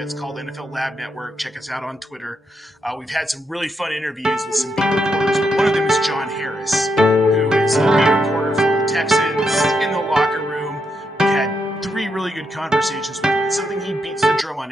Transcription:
0.00 1.44 D3 soft
0.00 3.62 D4 medium
0.00 0.41 E4 medium
4.25 4.58 A4 soft
4.58 4.81 G4 soft
4.78 8.05 G3 soft
4.78 4.91 G4 medium
4.91 4.97 G4 soft
4.97 5.05 G4 soft
5.05 5.12 G4 soft
5.12 5.20 G4 soft
5.20 5.27 G4 soft
5.27 5.34 G4 soft
5.35 5.42 G4 soft
5.42 5.51 G4 soft
5.51 5.58 G4 soft
5.59 5.66 G4 soft
5.67 5.73 G4 soft
5.74 6.72 G4 soft
5.89 6.97 A4 medium
6.72 7.31 G4 medium
6.97 10.15 A2 soft
6.97 7.31 A4 medium
7.31 7.51 G4 medium
7.51 8.01 G4 medium
7.72 8.00 C3 soft
7.72 7.97 D3 soft
7.80 8.00 E3 soft
7.80 8.12 G3 soft
7.87 10.76 A3 soft
7.91 10.51 C4 soft
7.91 10.36 D4 soft
7.98 10.24 E4 soft
7.98 8.58 G4 soft
8.06 9.10 A4 medium
8.58 9.43 G4 medium
9.11 9.43 A4 medium
9.38 10.68 A5 soft
9.38 10.52 C6 soft
9.43 9.60 G4 medium
9.43 10.81 G5 soft
9.50 11.13 D5 soft
9.50 10.99 E5 soft
9.57 10.16 A4 soft
9.57 11.29 C5 soft
9.64 11.19 G4 medium
10.16 12.06 A4 medium
11.20 14.23 G3 soft
11.20 11.93 G4 medium
11.93 12.06 F#4 medium
12.06 12.18 F4 medium
12.18 13.23 E4 medium
12.72 14.22 A4 medium
13.24 14.41 G4 medium
14.23 14.41 A4 medium

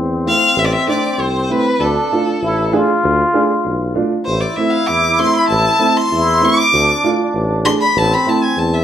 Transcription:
0.00 0.32 E2 medium
0.00 1.77 C4 medium
0.25 0.41 A3 medium
0.25 0.42 C4 medium
0.25 0.42 E4 medium
0.25 0.60 F5 loud
0.56 0.75 A1 loud
0.56 0.66 E5 loud
0.65 0.74 D5 medium
0.72 0.88 E5 loud
0.87 1.03 A3 medium
0.87 1.03 C4 medium
0.87 1.03 D4 medium
0.87 1.23 D5 medium
1.18 1.55 C2 medium
1.18 1.52 C5 medium
1.49 1.65 A3 medium
1.49 1.65 C4 medium
1.49 1.65 E4 medium
1.49 1.81 B4 loud
1.79 1.98 D2 loud
1.79 2.37 D4 medium
1.79 2.73 A4 medium
2.11 2.27 A3 medium
2.11 2.27 D4 medium
2.11 2.27 F4 medium
2.42 2.79 A1 medium
2.42 2.74 E4 loud
2.72 2.88 A3 medium
2.72 2.88 D4 medium
2.72 3.96 F4 loud
2.72 2.88 G#4 loud
3.04 3.22 D2 loud
3.33 3.49 A3 medium
3.33 3.49 D4 medium
3.33 3.50 G#4 medium
3.65 4.02 B1 medium
3.95 4.11 A3 medium
3.95 4.11 D4 medium
3.95 4.11 F4 medium
4.25 4.46 A1 loud
4.25 6.07 E4 loud
4.25 4.42 C5 medium
4.41 4.57 D5 medium
4.56 4.72 A3 medium
4.56 4.73 C4 medium
4.56 4.73 E4 medium
4.56 4.72 E5 medium
4.70 4.88 F5 medium
4.87 5.25 E2 medium
4.87 5.21 D6 loud
5.19 5.34 A3 medium
5.19 5.35 C4 medium
5.19 5.34 E4 medium
5.19 5.35 C6 loud
5.33 5.48 B5 medium
5.48 5.68 A1 loud
5.48 5.98 A5 loud
5.79 5.95 A3 medium
5.79 5.95 C4 medium
5.79 5.95 E4 medium
5.97 6.46 C6 loud
6.12 6.49 E2 medium
6.12 6.75 E4 loud
6.40 6.56 A3 medium
6.40 6.57 C4 medium
6.40 6.57 E4 medium
6.45 7.05 D6 loud
6.73 6.91 D2 loud
6.73 7.94 D4 medium
7.03 7.19 A3 medium
7.03 7.19 D4 medium
7.03 7.19 F4 medium
7.34 7.71 A1 medium
7.65 7.80 A3 medium
7.65 7.80 D4 medium
7.65 7.81 G#4 medium
7.65 7.72 C6 loud
7.81 7.99 B5 loud
7.95 8.14 A1 loud
7.95 8.83 C4 medium
7.95 8.15 A5 loud
8.14 8.30 B5 loud
8.26 8.41 A3 medium
8.26 8.42 C4 medium
8.26 8.42 E4 medium
8.26 8.45 A5 medium
8.43 8.60 G#5 medium
8.57 8.84 E2 medium
8.57 8.75 A5 medium
8.74 8.84 E5 medium

